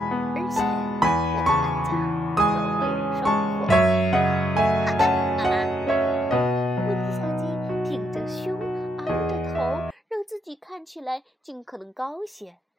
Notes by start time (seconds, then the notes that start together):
Already playing: E2 B2 E3 G#3 E5 F#5 G#5 A5 B5
0.11 B3
0.56 G#3 F#5 A5
1.02 E2 G#5 B5
1.46 C#3 A5 C#6
1.92 E3
2.37 G#3 G#5 D#6
2.82 C#4
3.25 G#3 A5 C#6
3.68 F#2 C#5 E5
4.13 C#3 D#5 F#5
4.55 A3 E5 G#5
4.99 C#4 F#5 A5
5.44 F#4 D#5 F#5
5.87 C#4 C#5 E5
6.31 B2 B4 D#5
6.77 F#3
7.23 D#4
7.69 F#4
8.15 D#4
8.61 F#4
9.07 E2 G#4 D#5
9.55 E5